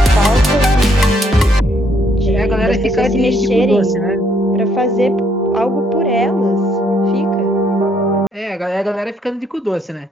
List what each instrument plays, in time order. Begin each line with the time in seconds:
0.06 detuned saw bass G1, supersaw synth G3 G4 C5 D5 A5, kick, closed hi-hat, crash
0.25 closed hi-hat, high woodblock
0.36 kick
0.45 closed hi-hat
0.64 synth pluck G5, closed hi-hat
0.74 detuned saw bass G1, supersaw synth G3 G4 C5 D5 A5
0.83 snare, closed hi-hat
1.03 closed hi-hat, high woodblock
1.22 closed hi-hat
1.33 detuned saw bass G2, supersaw synth G3 G4 C5 D5 G5, kick
1.41 detuned saw bass G1, supersaw synth G3 G4 C5 D5 C6, kick, closed hi-hat, high woodblock
1.61 supersaw synth G3 G4 A#4, analog synth pad G3 F4 A#4, impact
4.70 supersaw synth G3 G4 A#4 F5 A5
7.80 analog synth pad G2 D#3 C4, supersaw synth G3 G4 D5 D#5 A#5